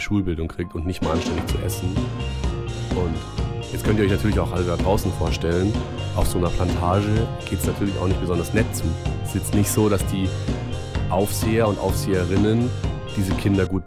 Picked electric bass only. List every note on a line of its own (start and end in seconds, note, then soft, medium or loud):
1.49 1.68 A#1 loud
1.84 1.94 A#1 medium
1.96 2.16 A#1 medium
2.19 2.39 C2 medium
2.43 2.63 A#1 loud
2.67 2.87 A#1 medium
2.91 3.10 C2 medium
3.14 3.38 G#1 loud
3.38 3.58 A#1 loud
3.73 3.83 A#1 loud
3.85 4.05 A#1 loud
4.08 4.28 C2 medium
4.32 4.52 A#1 loud
4.56 4.75 A#1 medium
4.79 4.99 C2 medium
5.03 5.23 G1 medium
5.27 5.46 F1 loud
5.62 5.72 F1 medium
5.75 5.94 F1 medium
5.97 6.22 G1 medium
6.22 6.41 F1 loud
6.45 6.69 F1 medium
6.69 6.88 G1 medium
6.93 7.12 G1 medium
7.16 7.36 F1 loud
7.52 7.62 F1 medium
7.64 7.83 F1 loud
7.88 8.11 G1 medium
8.11 8.30 F1 loud
8.34 8.54 F1 medium
8.58 8.77 G1 medium
8.82 9.01 F1 medium
9.05 9.25 G1 loud
9.41 9.51 G1 medium
9.53 9.72 G1 loud
9.76 9.96 G#1 loud
10.00 10.20 G1 loud
10.24 10.43 G1 medium
10.48 10.67 A#1 medium
10.71 10.90 F1 medium
10.95 11.14 G1 loud
11.30 11.40 G1 medium
11.42 11.62 G1 loud
11.66 11.85 G#1 medium
11.89 12.09 G1 loud
12.13 12.37 G1 medium
12.37 12.56 A#1 medium
12.60 12.80 G1 medium
12.84 13.03 G#1 loud
13.18 13.29 G#1 medium
13.31 13.51 G#1 medium
13.55 13.67 A#1 medium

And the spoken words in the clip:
Schulbildung kriegt und nicht mal anständig zu essen. Und jetzt könnt ihr euch natürlich auch alle da draußen vorstellen, auf so einer Plantage geht es natürlich auch nicht besonders nett zu. Es ist jetzt nicht so, dass die Aufseher und Aufseherinnen diese Kinder gut